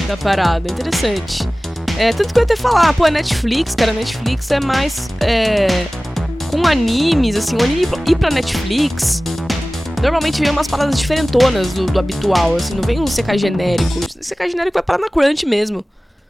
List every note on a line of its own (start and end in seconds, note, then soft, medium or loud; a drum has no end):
0.09 closed hi-hat soft
0.21 0.30 D2 loud
0.21 closed hi-hat medium
0.33 0.42 E2 medium
0.33 closed hi-hat medium
0.45 0.54 E2 loud
0.45 kick loud
0.45 closed hi-hat medium
0.69 0.78 E2 loud
0.69 closed hi-hat medium
0.81 0.90 E2 medium
0.81 closed hi-hat medium
0.93 1.02 E2 loud
0.93 kick loud
0.93 snare loud
0.93 closed hi-hat medium
1.16 1.26 E2 medium
1.16 closed hi-hat medium
1.28 1.38 E1 medium
1.28 closed hi-hat medium
1.40 1.50 B1 loud
1.40 kick loud
1.40 closed hi-hat medium
1.64 1.73 E2 medium
1.64 closed hi-hat medium
1.76 1.85 E2 medium
1.76 closed hi-hat medium
1.88 1.97 E2 loud
1.88 kick loud
1.88 snare loud
1.88 closed hi-hat medium
2.00 closed hi-hat soft
2.12 2.21 E2 loud
2.12 closed hi-hat medium
2.24 2.33 E2 medium
2.24 closed hi-hat medium
2.35 2.45 B1 loud
2.35 kick loud
2.35 closed hi-hat medium
2.59 2.69 B1 medium
2.59 closed hi-hat medium
2.71 2.81 B1 medium
2.71 closed hi-hat medium
2.83 2.92 B1 loud
2.83 kick loud
2.83 snare loud
2.83 closed hi-hat medium
3.07 3.16 F#1 medium
3.07 closed hi-hat medium
3.19 3.28 B1 medium
3.19 closed hi-hat medium
3.31 3.40 B1 loud
3.31 kick loud
3.31 closed hi-hat medium
3.55 3.64 B1 medium
3.55 closed hi-hat medium
3.66 3.76 B1 medium
3.66 closed hi-hat medium
3.78 3.88 B1 loud
3.78 kick loud
3.78 snare loud
3.78 closed hi-hat medium
3.90 closed hi-hat soft
4.02 4.11 A1 medium
4.02 closed hi-hat medium
4.14 4.23 B1 medium
4.14 closed hi-hat medium
4.26 4.35 B1 loud
4.26 kick loud
4.26 closed hi-hat medium
4.50 4.59 B1 loud
4.50 closed hi-hat medium
4.62 4.71 B1 medium
4.62 closed hi-hat soft
4.74 4.83 B1 loud
4.74 kick loud
4.74 snare loud
4.74 closed hi-hat medium
4.97 5.07 B1 medium
4.97 closed hi-hat medium
5.09 5.19 F#1 medium
5.09 closed hi-hat soft
5.21 5.31 F#1 loud
5.21 kick loud
5.21 closed hi-hat medium
5.45 5.54 B1 medium
5.45 closed hi-hat medium
5.57 5.66 B1 medium
5.57 closed hi-hat soft
5.69 5.78 B1 loud
5.69 kick loud
5.69 snare loud
5.69 closed hi-hat medium
5.81 closed hi-hat soft
5.93 6.02 B1 loud
5.93 closed hi-hat medium
6.05 6.14 B1 medium
6.05 closed hi-hat soft
6.16 6.26 E2 loud
6.16 6.26 E3 medium
6.16 kick loud
6.16 closed hi-hat medium
6.28 6.40 E4 loud
6.40 6.50 E2 medium
6.40 6.52 D3 medium
6.40 open hi-hat medium
6.52 6.62 E2 medium
6.52 6.64 E3 medium
6.52 closed hi-hat soft
6.64 6.73 E2 loud
6.64 6.70 E4 loud
6.64 kick loud
6.64 snare loud
6.64 closed hi-hat medium
6.76 6.86 E4 medium
6.88 6.97 E1 medium
6.88 6.97 E2 medium
6.88 open hi-hat loud
7.00 7.09 E2 medium
7.00 7.05 B3 medium
7.00 closed hi-hat soft
7.12 7.21 E2 loud
7.12 7.21 E3 medium
7.12 kick loud
7.12 closed hi-hat medium
7.24 7.33 E3 loud
7.36 7.45 E2 medium
7.36 7.41 E4 medium
7.36 open hi-hat loud
7.47 7.57 E2 medium
7.47 7.58 E3 medium
7.47 closed hi-hat soft
7.59 7.69 E2 loud
7.59 7.69 E3 loud
7.59 kick loud
7.59 snare loud
7.59 closed hi-hat medium
7.71 7.81 E4 loud
7.71 closed hi-hat soft
7.83 7.92 D2 medium
7.83 7.93 E2 medium
7.83 open hi-hat medium
7.95 8.04 E2 medium
7.95 8.01 B3 medium
7.95 closed hi-hat medium
8.07 8.16 E2 loud
8.07 8.16 E3 medium
8.07 kick loud
8.07 closed hi-hat medium
8.19 8.30 E4 loud
8.31 8.40 E2 medium
8.31 8.42 D3 medium
8.31 open hi-hat loud
8.43 8.52 E2 medium
8.43 closed hi-hat soft
8.55 8.64 E2 loud
8.55 8.60 E4 loud
8.55 kick medium
8.55 snare loud
8.55 closed hi-hat medium
8.67 8.76 E4 medium
8.78 8.88 E2 medium
8.78 open hi-hat loud
8.90 9.00 E1 medium
8.90 8.96 B3 medium
8.90 closed hi-hat soft
9.02 9.11 B1 medium
9.02 9.12 E3 medium
9.02 kick loud
9.02 closed hi-hat medium
9.14 9.24 E3 loud
9.26 9.35 E2 medium
9.26 9.32 E4 medium
9.26 open hi-hat loud
9.38 9.47 E2 medium
9.38 9.49 E3 medium
9.38 closed hi-hat soft
9.50 9.59 E2 loud
9.50 9.59 E3 loud
9.50 kick medium
9.50 snare loud
9.50 closed hi-hat medium
9.62 9.71 E4 loud
9.62 closed hi-hat soft
9.74 9.83 E2 medium
9.74 open hi-hat loud
9.85 9.95 E2 medium
9.85 9.91 B3 medium
9.85 closed hi-hat soft
9.97 10.07 D2 loud
9.97 10.07 D3 medium
9.97 kick loud
9.97 closed hi-hat medium
10.09 10.21 D4 loud
10.21 10.31 D2 medium
10.21 10.32 C#3 medium
10.21 open hi-hat loud
10.33 10.42 D2 medium
10.33 10.44 D3 medium
10.33 closed hi-hat soft
10.45 10.54 D2 loud
10.45 10.51 D4 loud
10.45 kick medium
10.45 snare loud
10.45 closed hi-hat medium
10.57 10.66 D4 medium
10.69 10.78 D1 medium
10.69 10.78 D2 medium
10.69 open hi-hat loud
10.81 10.90 D2 medium
10.81 10.86 A3 medium
10.81 closed hi-hat soft
10.93 11.02 D2 loud
10.93 11.02 D3 medium
10.93 kick loud
10.93 closed hi-hat medium
11.04 11.14 D3 loud
11.16 11.26 D2 medium
11.16 11.22 D4 medium
11.16 open hi-hat loud
11.28 11.38 D2 medium
11.28 11.39 D3 medium
11.28 closed hi-hat medium
11.40 11.50 D2 loud
11.40 11.50 D3 loud
11.40 kick medium
11.40 snare loud
11.40 closed hi-hat medium
11.52 11.62 D4 loud
11.52 closed hi-hat soft
11.64 11.73 A1 medium
11.64 11.73 D2 medium
11.64 open hi-hat loud
11.76 11.85 D2 medium
11.76 11.82 A3 medium
11.76 closed hi-hat medium
11.88 11.97 D2 loud
11.88 11.97 D3 medium
11.88 kick loud
11.88 closed hi-hat medium
12.00 12.11 D4 loud
12.12 12.21 D2 loud
12.12 12.23 C#3 medium
12.12 open hi-hat loud
12.23 12.33 D2 medium
12.23 12.35 D3 medium
12.23 closed hi-hat medium
12.35 12.45 D2 loud
12.35 12.41 D4 loud
12.35 kick medium
12.35 snare loud
12.35 closed hi-hat medium
12.47 12.57 D4 medium
12.47 closed hi-hat soft
12.59 12.69 D2 medium
12.59 open hi-hat loud
12.71 12.81 D1 medium
12.71 12.77 A3 medium
12.71 closed hi-hat medium
12.83 12.92 A1 loud
12.83 12.93 D3 medium
12.83 kick loud
12.83 closed hi-hat medium
12.95 13.04 D3 loud
13.07 13.16 D1 medium
13.07 13.13 D4 medium
13.07 open hi-hat loud
13.19 13.28 A1 medium
13.19 13.29 D3 medium
13.19 closed hi-hat medium
13.31 13.40 D3 loud
13.31 high tom medium
13.42 13.52 D4 loud
13.42 high tom medium
13.54 13.64 D2 medium
13.54 mid tom medium
13.66 13.72 A3 medium
13.66 mid tom medium
13.78 13.88 E2 loud
13.78 13.88 E3 medium
13.78 kick loud
13.78 closed hi-hat medium
13.78 crash loud
13.78 tambourine soft
13.90 14.02 E4 loud
13.90 tambourine soft
14.02 14.06 E2 medium
14.02 14.06 D3 medium
14.02 open hi-hat loud